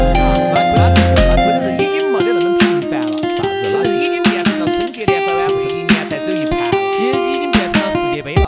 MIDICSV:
0, 0, Header, 1, 7, 480
1, 0, Start_track
1, 0, Tempo, 410959
1, 172, Time_signature, 4, 2, 24, 8
1, 9865, End_track
2, 0, Start_track
2, 0, Title_t, "Pan flute"
2, 0, Program_c, 0, 75
2, 0, Note_on_c, 0, 72, 83
2, 161, Note_off_c, 0, 72, 0
2, 169, Note_on_c, 0, 74, 110
2, 847, Note_off_c, 0, 74, 0
2, 899, Note_on_c, 0, 72, 88
2, 1573, Note_off_c, 0, 72, 0
2, 1608, Note_on_c, 0, 74, 78
2, 1838, Note_off_c, 0, 74, 0
2, 1851, Note_on_c, 0, 75, 84
2, 2079, Note_off_c, 0, 75, 0
2, 9865, End_track
3, 0, Start_track
3, 0, Title_t, "Steel-string acoustic guitar"
3, 0, Program_c, 1, 25
3, 0, Note_on_c, 1, 77, 85
3, 140, Note_off_c, 1, 77, 0
3, 174, Note_on_c, 1, 79, 103
3, 625, Note_off_c, 1, 79, 0
3, 650, Note_on_c, 1, 77, 87
3, 1328, Note_off_c, 1, 77, 0
3, 1371, Note_on_c, 1, 75, 74
3, 1581, Note_off_c, 1, 75, 0
3, 1604, Note_on_c, 1, 77, 86
3, 1817, Note_off_c, 1, 77, 0
3, 2091, Note_on_c, 1, 67, 103
3, 2543, Note_off_c, 1, 67, 0
3, 2569, Note_on_c, 1, 65, 89
3, 3247, Note_off_c, 1, 65, 0
3, 3293, Note_on_c, 1, 63, 72
3, 3744, Note_off_c, 1, 63, 0
3, 3775, Note_on_c, 1, 65, 79
3, 3983, Note_off_c, 1, 65, 0
3, 4011, Note_on_c, 1, 67, 98
3, 4463, Note_off_c, 1, 67, 0
3, 4492, Note_on_c, 1, 65, 77
3, 5169, Note_off_c, 1, 65, 0
3, 5212, Note_on_c, 1, 63, 71
3, 5421, Note_off_c, 1, 63, 0
3, 5452, Note_on_c, 1, 65, 89
3, 5662, Note_off_c, 1, 65, 0
3, 5934, Note_on_c, 1, 67, 105
3, 6384, Note_off_c, 1, 67, 0
3, 6412, Note_on_c, 1, 65, 85
3, 7089, Note_off_c, 1, 65, 0
3, 7135, Note_on_c, 1, 63, 71
3, 7585, Note_off_c, 1, 63, 0
3, 7610, Note_on_c, 1, 65, 86
3, 7820, Note_off_c, 1, 65, 0
3, 7856, Note_on_c, 1, 67, 101
3, 8305, Note_off_c, 1, 67, 0
3, 8331, Note_on_c, 1, 65, 82
3, 9009, Note_off_c, 1, 65, 0
3, 9050, Note_on_c, 1, 63, 74
3, 9260, Note_off_c, 1, 63, 0
3, 9283, Note_on_c, 1, 65, 84
3, 9496, Note_off_c, 1, 65, 0
3, 9770, Note_on_c, 1, 67, 110
3, 9865, Note_off_c, 1, 67, 0
3, 9865, End_track
4, 0, Start_track
4, 0, Title_t, "String section"
4, 0, Program_c, 2, 48
4, 0, Note_on_c, 2, 51, 84
4, 0, Note_on_c, 2, 60, 76
4, 0, Note_on_c, 2, 65, 76
4, 0, Note_on_c, 2, 68, 94
4, 2046, Note_off_c, 2, 60, 0
4, 2054, Note_off_c, 2, 51, 0
4, 2054, Note_off_c, 2, 65, 0
4, 2054, Note_off_c, 2, 68, 0
4, 9865, End_track
5, 0, Start_track
5, 0, Title_t, "Tine electric piano"
5, 0, Program_c, 3, 4
5, 0, Control_c, 3, 64, 127
5, 0, Note_on_c, 3, 53, 70
5, 0, Note_on_c, 3, 60, 84
5, 160, Note_off_c, 3, 53, 0
5, 174, Note_on_c, 3, 53, 93
5, 403, Note_off_c, 3, 53, 0
5, 417, Note_on_c, 3, 53, 71
5, 635, Note_off_c, 3, 53, 0
5, 649, Note_on_c, 3, 53, 67
5, 878, Note_off_c, 3, 53, 0
5, 892, Note_on_c, 3, 53, 91
5, 1126, Note_off_c, 3, 53, 0
5, 1132, Note_off_c, 3, 60, 0
5, 1140, Note_on_c, 3, 53, 72
5, 1360, Note_off_c, 3, 53, 0
5, 1374, Note_on_c, 3, 53, 76
5, 1612, Note_on_c, 3, 60, 94
5, 1836, Note_off_c, 3, 60, 0
5, 1850, Note_on_c, 3, 60, 82
5, 2091, Note_off_c, 3, 60, 0
5, 2093, Note_off_c, 3, 53, 0
5, 2105, Control_c, 3, 64, 0
5, 9865, End_track
6, 0, Start_track
6, 0, Title_t, "808-style bass"
6, 0, Program_c, 4, 38
6, 0, Note_on_c, 4, 29, 112
6, 383, Note_off_c, 4, 29, 0
6, 892, Note_on_c, 4, 41, 109
6, 1353, Note_off_c, 4, 41, 0
6, 1372, Note_on_c, 4, 29, 109
6, 1612, Note_off_c, 4, 29, 0
6, 9771, Note_on_c, 4, 36, 109
6, 9865, Note_off_c, 4, 36, 0
6, 9865, End_track
7, 0, Start_track
7, 0, Title_t, "Drums"
7, 172, Note_on_c, 9, 42, 75
7, 289, Note_off_c, 9, 42, 0
7, 412, Note_on_c, 9, 42, 90
7, 529, Note_off_c, 9, 42, 0
7, 652, Note_on_c, 9, 42, 78
7, 769, Note_off_c, 9, 42, 0
7, 892, Note_on_c, 9, 42, 73
7, 1009, Note_off_c, 9, 42, 0
7, 1127, Note_on_c, 9, 39, 100
7, 1132, Note_on_c, 9, 38, 121
7, 1132, Note_on_c, 9, 42, 72
7, 1244, Note_off_c, 9, 39, 0
7, 1249, Note_off_c, 9, 38, 0
7, 1249, Note_off_c, 9, 42, 0
7, 1367, Note_on_c, 9, 39, 73
7, 1372, Note_on_c, 9, 38, 91
7, 1372, Note_on_c, 9, 42, 52
7, 1452, Note_off_c, 9, 42, 0
7, 1452, Note_on_c, 9, 42, 50
7, 1484, Note_off_c, 9, 39, 0
7, 1489, Note_off_c, 9, 38, 0
7, 1532, Note_off_c, 9, 42, 0
7, 1532, Note_on_c, 9, 42, 52
7, 1649, Note_off_c, 9, 42, 0
7, 2092, Note_on_c, 9, 42, 73
7, 2209, Note_off_c, 9, 42, 0
7, 2332, Note_on_c, 9, 42, 83
7, 2449, Note_off_c, 9, 42, 0
7, 2572, Note_on_c, 9, 42, 79
7, 2689, Note_off_c, 9, 42, 0
7, 2812, Note_on_c, 9, 42, 74
7, 2929, Note_off_c, 9, 42, 0
7, 3047, Note_on_c, 9, 39, 100
7, 3052, Note_on_c, 9, 38, 119
7, 3052, Note_on_c, 9, 42, 71
7, 3164, Note_off_c, 9, 39, 0
7, 3169, Note_off_c, 9, 38, 0
7, 3169, Note_off_c, 9, 42, 0
7, 3292, Note_on_c, 9, 42, 59
7, 3409, Note_off_c, 9, 42, 0
7, 3532, Note_on_c, 9, 42, 60
7, 3592, Note_off_c, 9, 42, 0
7, 3592, Note_on_c, 9, 42, 59
7, 3652, Note_off_c, 9, 42, 0
7, 3652, Note_on_c, 9, 42, 60
7, 3711, Note_off_c, 9, 42, 0
7, 3711, Note_on_c, 9, 42, 59
7, 3772, Note_off_c, 9, 42, 0
7, 3772, Note_on_c, 9, 42, 41
7, 3851, Note_off_c, 9, 42, 0
7, 3851, Note_on_c, 9, 42, 51
7, 3931, Note_off_c, 9, 42, 0
7, 3931, Note_on_c, 9, 42, 67
7, 4012, Note_off_c, 9, 42, 0
7, 4012, Note_on_c, 9, 42, 75
7, 4128, Note_off_c, 9, 42, 0
7, 4251, Note_on_c, 9, 46, 87
7, 4368, Note_off_c, 9, 46, 0
7, 4491, Note_on_c, 9, 42, 74
7, 4608, Note_off_c, 9, 42, 0
7, 4731, Note_on_c, 9, 42, 73
7, 4848, Note_off_c, 9, 42, 0
7, 4967, Note_on_c, 9, 39, 96
7, 4971, Note_on_c, 9, 42, 44
7, 4972, Note_on_c, 9, 38, 112
7, 5052, Note_off_c, 9, 42, 0
7, 5052, Note_on_c, 9, 42, 58
7, 5083, Note_off_c, 9, 39, 0
7, 5089, Note_off_c, 9, 38, 0
7, 5131, Note_off_c, 9, 42, 0
7, 5131, Note_on_c, 9, 42, 74
7, 5206, Note_on_c, 9, 39, 72
7, 5211, Note_off_c, 9, 42, 0
7, 5211, Note_on_c, 9, 42, 64
7, 5212, Note_on_c, 9, 38, 89
7, 5323, Note_off_c, 9, 39, 0
7, 5328, Note_off_c, 9, 38, 0
7, 5328, Note_off_c, 9, 42, 0
7, 5452, Note_on_c, 9, 42, 43
7, 5532, Note_off_c, 9, 42, 0
7, 5532, Note_on_c, 9, 42, 56
7, 5612, Note_off_c, 9, 42, 0
7, 5612, Note_on_c, 9, 42, 73
7, 5692, Note_off_c, 9, 42, 0
7, 5692, Note_on_c, 9, 42, 52
7, 5772, Note_off_c, 9, 42, 0
7, 5772, Note_on_c, 9, 42, 54
7, 5852, Note_off_c, 9, 42, 0
7, 5852, Note_on_c, 9, 42, 54
7, 5932, Note_off_c, 9, 42, 0
7, 5932, Note_on_c, 9, 42, 74
7, 6049, Note_off_c, 9, 42, 0
7, 6172, Note_on_c, 9, 42, 82
7, 6289, Note_off_c, 9, 42, 0
7, 6412, Note_on_c, 9, 42, 75
7, 6529, Note_off_c, 9, 42, 0
7, 6652, Note_on_c, 9, 42, 78
7, 6769, Note_off_c, 9, 42, 0
7, 6887, Note_on_c, 9, 39, 93
7, 6892, Note_on_c, 9, 38, 120
7, 6892, Note_on_c, 9, 42, 69
7, 7004, Note_off_c, 9, 39, 0
7, 7009, Note_off_c, 9, 38, 0
7, 7009, Note_off_c, 9, 42, 0
7, 7132, Note_on_c, 9, 42, 59
7, 7248, Note_off_c, 9, 42, 0
7, 7372, Note_on_c, 9, 42, 59
7, 7431, Note_off_c, 9, 42, 0
7, 7431, Note_on_c, 9, 42, 59
7, 7492, Note_off_c, 9, 42, 0
7, 7492, Note_on_c, 9, 42, 60
7, 7552, Note_off_c, 9, 42, 0
7, 7552, Note_on_c, 9, 42, 62
7, 7612, Note_off_c, 9, 42, 0
7, 7612, Note_on_c, 9, 42, 40
7, 7692, Note_off_c, 9, 42, 0
7, 7692, Note_on_c, 9, 42, 53
7, 7772, Note_off_c, 9, 42, 0
7, 7772, Note_on_c, 9, 42, 66
7, 7852, Note_off_c, 9, 42, 0
7, 7852, Note_on_c, 9, 42, 74
7, 7968, Note_off_c, 9, 42, 0
7, 8091, Note_on_c, 9, 46, 86
7, 8208, Note_off_c, 9, 46, 0
7, 8332, Note_on_c, 9, 42, 77
7, 8449, Note_off_c, 9, 42, 0
7, 8572, Note_on_c, 9, 42, 70
7, 8689, Note_off_c, 9, 42, 0
7, 8807, Note_on_c, 9, 39, 97
7, 8812, Note_on_c, 9, 38, 117
7, 8812, Note_on_c, 9, 42, 70
7, 8924, Note_off_c, 9, 39, 0
7, 8928, Note_off_c, 9, 42, 0
7, 8929, Note_off_c, 9, 38, 0
7, 9047, Note_on_c, 9, 39, 71
7, 9052, Note_on_c, 9, 38, 90
7, 9052, Note_on_c, 9, 42, 63
7, 9163, Note_off_c, 9, 39, 0
7, 9168, Note_off_c, 9, 38, 0
7, 9168, Note_off_c, 9, 42, 0
7, 9771, Note_on_c, 9, 42, 74
7, 9865, Note_off_c, 9, 42, 0
7, 9865, End_track
0, 0, End_of_file